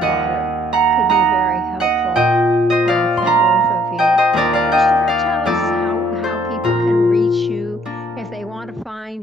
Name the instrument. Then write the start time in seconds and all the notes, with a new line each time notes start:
harp
Already playing: A#3 D#4 F5 A#5
0.01 D#2 D#5 F#5
0.73 F#5 A#5
1.09 A#3 D#4 F#5 A#5
1.80 D#5 F#5
2.16 A#2 D#5 G5
2.70 C5 D#5
2.88 D5 F5
3.17 C6
3.22 A#3 D4 F5
3.27 A#5
3.99 D#5 G5
4.18 C5 D#5
4.33 D#2 A#3 D4 A#4
4.37 D5
4.53 D5 F5
4.72 D#5 G5
5.08 D5 F5
5.45 F2 A3 D#4 A4 D5
6.24 A4 C5
6.64 A#2 F4 A#4
7.85 A#3 D4